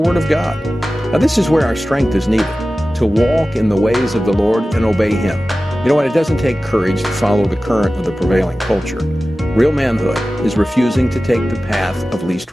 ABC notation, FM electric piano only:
X:1
M:4/4
L:1/16
Q:"Swing 16ths" 1/4=77
K:G#dor
V:1 name="FM electric piano"
[B,DFA] z2 [B,DFA]2 [B,DFG] z [A,CDF]3 [A,CDF] z2 [A,CDA]3 | [B,DFA] z2 [B,DFA]2 [B,DFG] z [A,CEG]3 [A,CEG] z2 [B,DFc]3 | [B,DFA] z2 [B,DFA]2 [B,DFG] z [CDFA]3 [A,CDF] z2 [A,CDA]3 | [B,DFA] z2 [B,DFA]2 [B,DFG] z [A,CEG]3 [A,CEG] z2 [B,DFc]3 |]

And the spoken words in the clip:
word of God. Now, this is where our strength is needed to walk in the ways of the Lord and obey Him. You know what? It doesn't take courage to follow the current of the prevailing culture. Real manhood is refusing to take the path of least